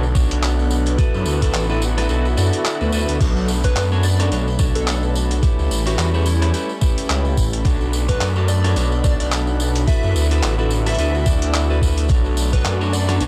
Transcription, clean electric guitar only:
0.15 0.96 D4 medium
0.15 0.96 F#4 medium
0.15 0.96 A4 medium
0.15 0.96 C#5 medium
0.98 1.38 E4 medium
0.98 1.38 F#4 medium
0.98 1.38 A4 medium
0.98 1.38 B4 medium
1.42 1.65 E4 medium
1.42 1.65 F#4 medium
1.42 1.65 A4 medium
1.42 1.65 B4 loud
1.70 1.83 E4 medium
1.70 1.83 F#4 medium
1.70 1.83 A4 medium
1.70 1.83 B4 medium
1.97 2.07 E4 loud
1.97 2.07 F#4 medium
1.97 2.07 A4 medium
1.97 2.07 B4 loud
2.09 2.26 E4 medium
2.09 2.26 F#4 medium
2.09 2.26 A4 medium
2.09 2.26 B4 medium
2.37 2.77 E4 medium
2.37 2.77 F#4 medium
2.37 2.77 A4 medium
2.37 2.77 D5 loud
2.81 2.90 E4 medium
2.81 2.90 F#4 medium
2.81 2.90 A4 medium
2.81 2.90 B4 loud
2.93 3.17 E4 medium
2.93 3.17 F#4 medium
2.93 3.17 A4 medium
2.93 3.17 B4 medium
3.21 3.61 D4 medium
3.21 3.61 F#4 medium
3.21 3.61 A4 medium
3.21 3.61 C#5 medium
3.64 3.87 D4 medium
3.64 3.87 F#4 medium
3.64 3.87 A4 medium
3.64 3.87 C#5 loud
3.92 4.05 D4 medium
3.92 4.05 F#4 medium
3.92 4.05 A4 medium
3.92 4.05 C#5 loud
4.20 4.29 D4 medium
4.20 4.29 F#4 medium
4.20 4.29 A4 medium
4.20 4.29 C#5 loud
4.31 4.48 D4 medium
4.31 4.48 F#4 medium
4.31 4.48 A4 medium
4.31 4.48 C#5 loud
4.59 5.40 D4 medium
4.59 5.40 F#4 medium
4.59 5.40 A4 medium
4.59 5.40 C#5 loud
5.43 5.83 E4 medium
5.43 5.83 G4 medium
5.43 5.83 B4 medium
5.43 5.83 C#5 medium
5.86 6.09 E4 medium
5.86 6.09 G4 medium
5.86 6.09 B4 medium
5.86 6.09 C#5 loud
6.14 6.27 E4 medium
6.14 6.27 G4 medium
6.14 6.27 B4 medium
6.14 6.27 C#5 loud
6.42 6.51 E4 loud
6.42 6.51 G4 medium
6.42 6.51 B4 medium
6.42 6.51 C#5 loud
6.54 6.70 E4 medium
6.54 6.70 G4 medium
6.54 6.70 B4 medium
6.54 6.70 C#5 medium
6.81 7.62 E4 medium
6.81 7.62 G4 medium
6.81 7.62 B4 medium
6.81 7.62 C#5 medium
7.65 8.05 D4 medium
7.65 8.05 F#4 medium
7.65 8.05 A4 medium
7.65 8.05 C#5 medium
8.09 8.31 D4 medium
8.09 8.31 F#4 medium
8.09 8.31 A4 medium
8.09 8.31 C#5 loud
8.36 8.49 D4 medium
8.36 8.49 F#4 medium
8.36 8.49 A4 medium
8.36 8.49 C#5 loud
8.64 8.74 D4 medium
8.64 8.74 F#4 medium
8.64 8.74 A4 medium
8.64 8.74 C#5 loud
8.76 8.93 D4 medium
8.76 8.93 F#4 medium
8.76 8.93 A4 medium
8.76 8.93 C#5 medium
9.04 9.85 D4 medium
9.04 9.85 F#4 medium
9.04 9.85 A4 medium
9.04 9.85 C#5 loud
9.87 10.27 E4 medium
9.87 10.27 F#4 medium
9.87 10.27 A4 medium
9.87 10.27 B4 medium
10.31 10.54 E4 medium
10.31 10.54 F#4 medium
10.31 10.54 A4 medium
10.31 10.54 B4 loud
10.59 10.72 E4 loud
10.59 10.72 F#4 medium
10.59 10.72 A4 medium
10.59 10.72 B4 medium
10.86 10.96 E4 loud
10.86 10.96 F#4 medium
10.86 10.96 A4 medium
10.86 10.96 B4 loud
10.98 11.15 E4 medium
10.98 11.15 F#4 medium
10.98 11.15 A4 medium
10.98 11.15 B4 medium
11.26 11.66 E4 loud
11.26 11.66 F#4 medium
11.26 11.66 A4 medium
11.26 11.66 D5 loud
11.70 11.79 E4 medium
11.70 11.79 F#4 medium
11.70 11.79 A4 medium
11.70 11.79 B4 loud
11.82 12.06 E4 medium
11.82 12.06 F#4 medium
11.82 12.06 A4 medium
11.82 12.06 B4 loud
12.09 12.50 D4 medium
12.09 12.50 F#4 medium
12.09 12.50 A4 medium
12.09 12.50 C#5 medium
12.53 12.76 D4 medium
12.53 12.76 F#4 medium
12.53 12.76 A4 medium
12.53 12.76 C#5 loud
12.81 12.94 D4 medium
12.81 12.94 F#4 medium
12.81 12.94 A4 medium
12.81 12.94 C#5 loud
13.09 13.18 D4 medium
13.09 13.18 F#4 medium
13.09 13.18 A4 medium
13.09 13.18 C#5 loud
13.21 13.28 D4 medium
13.21 13.28 F#4 medium
13.21 13.28 A4 medium
13.21 13.28 C#5 medium

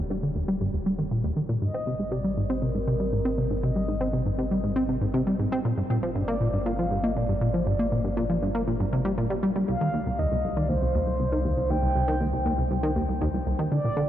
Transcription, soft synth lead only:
1.62 2.13 D#5 loud
2.12 2.52 D5 loud
2.50 2.64 C5 medium
2.63 3.63 A#4 loud
3.64 4.60 D#5 loud
6.15 6.67 D5 loud
6.66 7.05 F5 loud
7.03 7.17 D#5 loud
7.16 7.55 D5 loud
7.53 7.68 C5 medium
7.66 8.17 D5 medium
9.68 10.20 F5 loud
10.19 10.58 D#5 medium
10.56 10.70 D5 medium
10.69 11.72 C5 loud
11.70 12.71 G5 loud
13.71 14.09 D5 loud

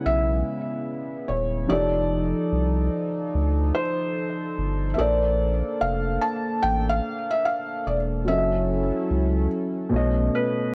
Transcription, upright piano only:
0.00 1.64 C#3 medium
0.00 1.65 C#4 medium
0.00 1.67 E4 medium
0.00 1.68 B4 medium
0.00 1.72 D5 medium
1.67 4.93 F3 medium
1.67 4.94 D#4 medium
1.67 4.95 G4 medium
1.72 4.96 A4 medium
1.72 4.97 D5 medium
4.96 8.22 A#3 medium
4.96 8.23 A4 medium
5.01 8.24 C5 medium
5.01 8.25 D5 medium
8.25 9.87 F#3 medium
8.25 9.88 C#4 medium
8.29 9.89 A4 medium
8.29 8.38 D#5 medium
8.38 9.94 E5 medium
9.89 10.74 B2 medium
9.89 10.74 A3 medium
9.94 10.74 C#5 medium
9.94 10.74 D#5 loud

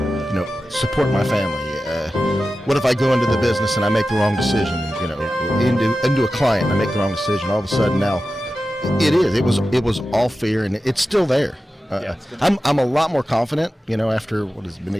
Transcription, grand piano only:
0.00 0.14 D2 medium
0.00 0.15 D3 medium
0.00 0.14 G3 medium
0.00 0.15 B3 medium
0.00 0.15 G4 medium
1.02 1.26 C2 medium
1.02 1.26 C3 medium
1.02 1.26 D#3 medium
1.02 1.26 G3 medium
1.02 1.26 C4 medium
1.02 1.26 G4 medium
2.14 2.38 G1 medium
2.14 2.39 G2 medium
2.14 2.38 D#3 medium
2.14 2.38 G3 medium
2.14 2.39 C4 medium
2.14 2.39 G4 medium
3.27 3.50 F2 medium
3.27 3.51 F3 medium
3.27 3.50 G#3 medium
3.27 3.50 C4 medium
3.27 3.51 G#4 medium
4.38 4.62 C2 medium
4.38 4.62 C3 medium
4.38 4.62 F3 medium
4.38 4.62 G#3 medium
4.38 4.62 C4 medium
4.38 4.62 G#4 medium
5.49 5.73 G1 medium
5.49 5.73 G2 medium
5.49 5.72 D#3 medium
5.49 5.73 G3 medium
5.49 5.73 C4 medium
5.49 5.73 G4 medium
6.61 6.84 G1 medium
6.61 6.84 G2 medium
6.61 6.84 D3 medium
6.61 6.84 G3 medium
6.61 6.84 B3 medium
6.61 6.84 G4 medium
7.72 7.95 C2 medium
7.72 7.95 C3 medium
7.72 7.95 D#3 medium
7.72 7.95 G3 medium
7.72 7.95 C4 medium
7.72 7.95 G4 medium
8.83 9.07 G1 medium
8.83 9.07 G2 medium
8.83 9.07 D#3 medium
8.83 9.07 G3 medium
8.83 9.07 C4 medium
8.83 9.07 G4 medium
9.39 9.63 G1 medium
9.39 9.63 G2 medium
9.39 9.63 D3 medium
9.39 9.63 G3 medium
9.39 9.63 B3 medium
9.39 9.63 F4 medium
9.95 10.19 C2 medium
9.95 10.19 G3 soft
9.95 10.19 C4 soft
9.95 10.19 D#4 medium

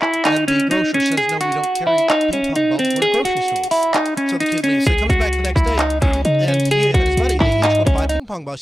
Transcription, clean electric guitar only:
0.02 0.22 E4 medium
0.25 0.45 D#4 medium
0.48 0.68 C#4 medium
0.71 0.91 D#4 medium
0.94 1.14 C#4 medium
1.18 1.37 G#4 loud
1.41 1.84 F#4 medium
1.87 2.07 E4 medium
2.10 2.30 D#4 loud
2.33 2.53 C#4 medium
2.56 2.76 D#4 medium
2.79 2.99 C4 medium
3.02 3.22 G#4 loud
3.25 3.68 F#4 medium
3.71 3.91 E4 medium
3.94 4.14 D#4 medium
4.17 4.37 C#4 medium
4.40 4.60 D#4 medium
4.64 4.84 C#4 medium
4.87 5.07 G#4 loud
5.10 5.53 F#4 medium
5.56 5.76 E4 medium
5.79 5.99 D#4 medium
6.02 6.22 C#4 medium
6.25 6.45 D#4 medium
6.48 6.68 C#4 medium
6.71 6.91 G#4 loud
6.94 7.38 F#4 medium
7.40 7.60 E4 medium
7.64 7.84 D#4 medium
7.86 8.06 C#4 medium
8.09 8.20 D#4 medium

